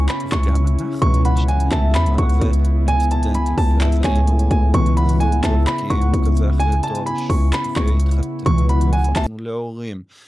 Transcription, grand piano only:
0.09 B5
0.32 C#6
1.02 C#6
1.25 B5
1.48 G#5
1.72 A5
1.95 B5
2.18 C#6
2.88 G#5
3.12 A5
3.35 B5
3.58 A5
4.04 G#5
4.51 G#5
4.74 C#6
4.97 B5
5.20 G#5
5.43 A5
5.67 B5
5.90 C#6
6.60 G#5
6.83 A5
7.06 B5
7.30 C#6
7.53 B5
7.76 C#6
8.46 C#6
8.69 B5
8.93 G#5
9.16 A5

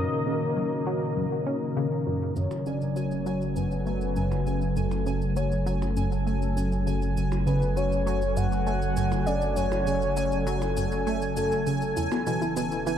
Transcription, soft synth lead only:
Already playing: A#4
1.76 A#4
2.36 C#5
2.66 D5
2.96 C#5
3.56 B4
4.76 A4
5.36 C#5
7.47 B4
7.77 C#5
8.37 F#5
9.26 D5
9.56 C#5
11.37 A4

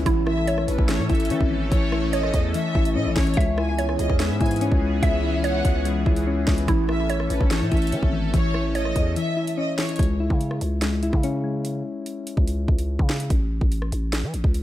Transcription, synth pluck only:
0.06 E4
0.47 C#5
2.13 C#5
3.37 E5
3.78 C#5
5.03 E5
5.44 C#5
6.68 E4
7.10 C#5
8.75 C#5

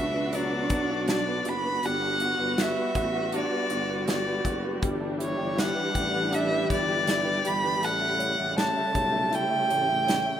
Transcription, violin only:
Already playing: E5
0.35 D5
1.11 D5
1.49 B5
1.85 F#5
2.61 E5
3.36 D5
4.09 D5
5.22 C#5
5.59 F#5
6.34 E5
6.71 D5
7.47 B5
7.85 F#5
8.58 A5
9.35 G5

